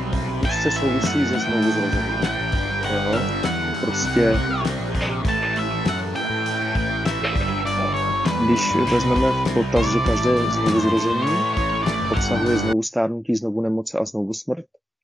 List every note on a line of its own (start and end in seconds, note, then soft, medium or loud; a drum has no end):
0.00 0.39 B1 medium
0.00 0.12 C3 medium
0.00 0.13 G3 medium
0.00 0.13 C4 medium
0.13 0.41 C3 medium
0.13 0.28 G3 medium
0.13 0.27 C4 medium
0.13 kick medium
0.13 open hi-hat soft
0.28 muted distorted electric guitar stroke medium
0.43 0.99 A1 loud
0.43 1.01 A2 medium
0.43 0.88 E3 medium
0.43 0.86 A3 medium
0.43 0.75 A5 loud
0.43 kick loud
0.43 open hi-hat medium
0.73 1.06 E5 medium
0.73 open hi-hat soft
0.87 1.03 E3 soft
0.87 1.03 A3 medium
1.02 1.31 F#2 medium
1.02 1.33 A2 medium
1.02 1.34 E3 medium
1.02 1.34 A3 loud
1.02 snare loud
1.02 open hi-hat medium
1.07 1.33 F#5 medium
1.33 1.79 A2 medium
1.33 1.49 E3 medium
1.33 1.48 A3 medium
1.33 2.23 G5 loud
1.33 open hi-hat soft
1.49 1.90 A2 medium
1.49 1.80 E3 soft
1.49 1.78 A3 medium
1.62 open hi-hat medium
1.79 1.93 E3 medium
1.79 1.95 A3 medium
1.92 2.34 A1 medium
1.92 2.22 A2 medium
1.92 2.09 E3 medium
1.92 2.08 A3 medium
1.92 kick medium
1.92 open hi-hat soft
2.09 muted distorted electric guitar stroke soft
2.22 2.52 A2 medium
2.22 2.53 E3 loud
2.22 2.53 A3 medium
2.22 2.84 G5 medium
2.22 snare medium
2.22 open hi-hat medium
2.39 2.52 A1 medium
2.52 3.40 G1 medium
2.52 2.83 G2 medium
2.52 2.69 D3 medium
2.52 2.70 G3 medium
2.52 kick medium
2.52 open hi-hat soft
2.70 muted distorted electric guitar stroke soft
2.83 3.42 G2 medium
2.83 3.30 D3 medium
2.83 3.29 G3 loud
2.83 3.15 F#5 medium
2.83 open hi-hat medium
3.13 3.41 E5 medium
3.13 open hi-hat soft
3.30 3.44 D3 soft
3.30 3.46 G3 medium
3.43 3.71 E2 medium
3.43 3.72 G2 medium
3.43 3.74 D3 medium
3.43 3.75 G3 medium
3.43 4.60 F#5 medium
3.43 snare loud
3.43 open hi-hat medium
3.73 4.02 G2 medium
3.73 3.90 D3 medium
3.73 3.88 G3 medium
3.73 open hi-hat soft
3.88 4.03 G2 medium
3.88 4.02 D3 medium
3.88 4.03 G3 medium
4.02 4.31 C2 medium
4.02 4.30 C3 medium
4.02 4.19 G3 medium
4.02 4.16 C4 loud
4.02 open hi-hat medium
4.17 4.33 G3 medium
4.17 4.33 C4 medium
4.32 4.75 C2 medium
4.32 4.60 C3 medium
4.32 4.47 G3 medium
4.32 4.46 C4 medium
4.32 kick medium
4.32 open hi-hat soft
4.47 muted distorted electric guitar stroke soft
4.62 4.92 C3 medium
4.62 4.94 G3 medium
4.62 4.94 C4 loud
4.62 snare medium
4.62 open hi-hat medium
4.80 5.21 A#1 medium
4.93 5.22 C3 medium
4.93 5.08 G3 medium
4.93 5.07 C4 medium
4.93 kick medium
4.93 open hi-hat soft
5.08 muted distorted electric guitar stroke medium
5.23 5.81 A1 medium
5.23 5.82 A2 medium
5.23 5.70 E3 medium
5.23 5.67 A3 medium
5.23 kick medium
5.23 open hi-hat medium
5.29 5.57 A5 loud
5.56 5.87 E5 medium
5.56 open hi-hat soft
5.68 5.84 E3 medium
5.68 5.84 A3 medium
5.83 6.12 F#2 medium
5.83 6.12 A2 medium
5.83 6.13 E3 medium
5.83 6.14 A3 medium
5.83 snare loud
5.83 open hi-hat medium
5.89 5.96 F#5 medium
6.14 6.59 A2 medium
6.14 6.30 E3 medium
6.14 6.29 A3 medium
6.14 7.02 G5 loud
6.14 open hi-hat soft
6.30 6.71 A2 medium
6.30 6.61 E3 soft
6.30 6.59 A3 medium
6.46 open hi-hat medium
6.60 6.75 E3 medium
6.60 6.76 A3 medium
6.75 7.16 A1 medium
6.75 7.02 A2 medium
6.75 6.90 E3 medium
6.75 6.89 A3 medium
6.75 kick medium
6.75 open hi-hat soft
6.91 muted distorted electric guitar stroke soft
7.04 7.33 A2 medium
7.04 7.33 E3 loud
7.04 7.34 A3 medium
7.04 7.62 E5 medium
7.04 snare medium
7.04 open hi-hat medium
7.20 7.34 A1 medium
7.33 8.22 G1 medium
7.33 7.63 G2 medium
7.33 7.49 D3 medium
7.33 7.49 G3 medium
7.33 kick loud
7.33 open hi-hat soft
7.49 muted distorted electric guitar stroke medium
7.64 8.24 G2 medium
7.64 8.11 D3 loud
7.64 8.10 G3 loud
7.64 7.93 D5 medium
7.64 open hi-hat medium
7.94 8.26 C#5 medium
7.94 open hi-hat soft
8.10 8.25 D3 soft
8.10 8.27 G3 medium
8.25 8.52 E2 medium
8.25 8.54 G2 medium
8.25 8.55 D3 medium
8.25 8.57 G3 medium
8.25 9.41 B4 medium
8.25 snare loud
8.25 open hi-hat medium
8.55 8.84 G2 medium
8.55 8.71 D3 medium
8.55 8.70 G3 medium
8.55 open hi-hat soft
8.71 8.84 G2 medium
8.71 8.84 D3 soft
8.71 8.85 G3 medium
8.84 9.13 C2 medium
8.84 9.13 C3 medium
8.84 9.01 G3 medium
8.84 8.98 C4 medium
8.84 open hi-hat medium
8.99 9.15 G3 medium
8.99 9.16 C4 medium
9.15 9.57 C2 medium
9.15 9.44 C3 medium
9.15 9.31 G3 medium
9.15 9.30 C4 medium
9.15 kick medium
9.15 open hi-hat medium
9.31 muted distorted electric guitar stroke soft
9.45 9.74 C3 medium
9.45 9.76 G3 medium
9.45 9.75 C4 loud
9.45 snare loud
9.45 open hi-hat medium
9.61 10.02 C2 medium
9.75 10.04 C3 medium
9.75 9.91 G3 medium
9.75 9.90 C4 medium
9.75 10.80 D5 medium
9.75 kick medium
9.75 open hi-hat medium
9.91 muted distorted electric guitar stroke medium
10.06 10.62 A1 loud
10.06 10.65 A2 medium
10.06 10.53 E3 loud
10.06 10.51 A3 medium
10.06 kick loud
10.06 open hi-hat medium
10.37 open hi-hat soft
10.52 10.66 E3 medium
10.52 10.66 A3 medium
10.66 10.93 F#2 medium
10.66 10.94 A2 medium
10.66 10.95 E3 medium
10.66 10.97 A3 medium
10.66 snare loud
10.66 open hi-hat medium
10.80 11.31 C5 medium
10.96 11.41 A2 medium
10.96 11.12 E3 medium
10.96 11.10 A3 medium
10.96 open hi-hat soft
11.11 11.52 A2 medium
11.11 11.42 E3 medium
11.11 11.40 A3 medium
11.22 11.52 C#5 medium
11.27 open hi-hat medium
11.41 11.56 E3 medium
11.41 11.57 A3 medium
11.54 11.98 A1 medium
11.54 11.84 A2 medium
11.54 11.71 E3 medium
11.54 11.82 C#5 medium
11.54 kick medium
11.54 open hi-hat soft
11.58 11.70 A3 medium
11.72 muted distorted electric guitar stroke soft
11.83 12.14 A2 medium
11.83 12.15 E3 medium
11.83 12.16 D5 medium
11.83 open hi-hat medium
11.87 12.15 A3 medium
11.87 snare loud
12.02 12.15 F#1 medium
12.13 12.73 G1 medium
12.13 12.43 G2 medium
12.13 12.30 D3 medium
12.13 12.73 F#5 medium
12.13 kick loud
12.13 open hi-hat soft
12.18 12.29 G3 medium
12.30 muted distorted electric guitar stroke medium
12.44 12.73 G2 medium
12.44 12.73 D3 medium
12.44 12.73 G3 medium
12.44 open hi-hat medium